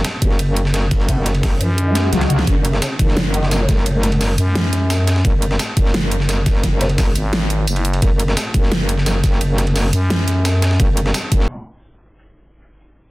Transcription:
0.05 snare, closed hi-hat, ride
0.22 F#1, kick, closed hi-hat, ride
0.31 snare
0.39 closed hi-hat, ride
0.57 closed hi-hat, ride
0.65 snare
0.74 snare, closed hi-hat, ride
0.91 kick, snare, closed hi-hat, ride
1.00 snare
1.09 kick, closed hi-hat, ride
1.26 snare, closed hi-hat, ride
1.35 ride
1.43 kick, snare, closed hi-hat, open hi-hat
1.61 F#2, closed hi-hat, ride
1.78 closed hi-hat, swell
1.95 snare, closed hi-hat, ride
2.13 C#2, snare, closed hi-hat, high tom, ride
2.21 snare, high tom, ride
2.30 closed hi-hat, mid tom
2.39 snare, ride
2.47 F#1, kick, closed hi-hat, ride
2.65 closed hi-hat, ride
2.73 snare
2.82 snare, closed hi-hat, ride, tambourine
2.99 F#1, kick, closed hi-hat, ride
3.08 snare
3.17 snare, closed hi-hat, ride
3.34 closed hi-hat, ride
3.43 snare
3.51 snare, closed hi-hat, ride, tambourine
3.69 kick, snare, closed hi-hat, ride, tambourine
3.77 snare
3.86 closed hi-hat, ride
4.03 snare, closed hi-hat, ride
4.12 ride
4.21 snare, closed hi-hat, open hi-hat, tambourine
4.38 F#2, closed hi-hat, ride, tambourine
4.55 snare, closed hi-hat, ride
4.64 snare
4.73 snare, closed hi-hat, ride
4.90 snare, closed hi-hat, ride, tambourine
5.07 snare, closed hi-hat, ride
5.16 snare
5.25 F#1, kick, closed hi-hat, ride
5.42 closed hi-hat, ride
5.51 snare
5.59 snare, closed hi-hat, ride, tambourine
5.77 F#1, kick, closed hi-hat, ride
5.85 snare
5.94 snare, closed hi-hat, ride
6.12 closed hi-hat, ride
6.20 snare
6.29 snare, closed hi-hat, ride, tambourine
6.46 kick, snare, closed hi-hat, ride, tambourine
6.55 snare
6.63 kick, snare, closed hi-hat, ride
6.81 snare, closed hi-hat, ride
6.89 ride
6.98 kick, snare, closed hi-hat, open hi-hat, tambourine
7.15 G#1, closed hi-hat, ride, tambourine
7.33 snare, closed hi-hat, ride
7.41 snare
7.50 closed hi-hat, ride
7.67 F#1, closed hi-hat, ride, tambourine
7.76 ride
7.85 closed hi-hat
7.94 ride
8.02 F#1, kick, closed hi-hat, ride
8.20 closed hi-hat, ride
8.28 snare
8.37 snare, closed hi-hat, ride, tambourine
8.54 F#1, kick, closed hi-hat, ride
8.63 snare
8.72 snare, closed hi-hat, ride
8.89 closed hi-hat, ride
8.98 snare
9.06 snare, closed hi-hat, ride, tambourine
9.24 kick, snare, closed hi-hat, ride, tambourine
9.32 snare
9.41 closed hi-hat, ride
9.58 snare, closed hi-hat, ride
9.67 ride
9.76 snare, closed hi-hat, open hi-hat, tambourine
9.93 F#2, closed hi-hat, ride, tambourine
10.10 snare, closed hi-hat, ride
10.19 snare
10.28 snare, closed hi-hat, ride
10.45 snare, closed hi-hat, ride, tambourine
10.62 snare, closed hi-hat, ride
10.71 snare
10.80 F#1, kick, closed hi-hat, ride
10.97 closed hi-hat, ride
11.06 snare
11.14 snare, closed hi-hat, ride, tambourine
11.32 F#1, kick, closed hi-hat, ride
11.40 snare

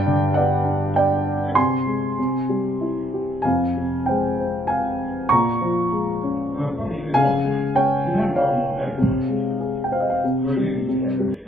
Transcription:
Already playing: G2 D5 G5
0.06 D3
0.34 B3 D5 F#5
0.64 D4
0.96 D5 G5
1.55 C3 G#5 C6
1.86 G#3
2.19 C3
2.49 G3
2.81 E4
3.14 G4
3.42 F2 F5 G#5
3.77 C3
4.06 G#3 C5 G5
4.40 C4
4.67 F5 G#5
5.29 A#2 A#5 C#6
5.61 F3
5.91 G#3
6.23 C#4
7.14 C#3 F5 G#5
7.44 G#3
7.75 C#4 C#5 G5
8.07 F4
8.36 C#5 F5
8.97 C3
9.28 G#3
9.61 G#4
9.84 G5
9.92 C5 F5
10.00 D#5
10.10 F5
10.24 C3
10.56 G3
10.88 C3
11.20 G3

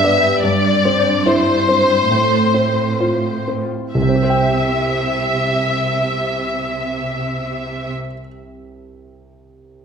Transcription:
Already playing: G2 B3 D4 G4 B4 D5 E5
0.04 B3 D5
0.17 G4
0.42 G2 D5
0.71 C4
0.85 C4 C5
0.98 C5
1.25 E4 C5
1.53 C5
1.68 C4 C5
1.81 E4
2.10 A2
2.39 C4
2.54 C4 C5
2.69 C5
3.00 F4 C5
3.31 C5
3.48 C4 C5
3.62 F4
3.94 C2 C3 E5
4.02 C3 C4
4.09 C4 G4
4.16 G4 C5
4.23 C5 G5
4.30 G5

